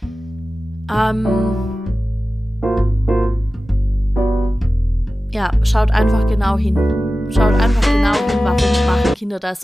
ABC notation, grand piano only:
X:1
M:4/4
L:1/8
Q:"Swing" 1/4=131
K:G
V:1 name="Grand piano"
z4 z [G,EFd]3 | z3 [_B,=F^Fc] z [B,=F_Gc] z2 | z2 [B,FGd] z4 z | z2 [A,EGc] z2 [A,DFB]3 |
[G,DFB] z6 [=F,CDA] |]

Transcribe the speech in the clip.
Ähm, ja, schaut einfach genau hin. Schaut einfach genau hin, warum machen Kinder das.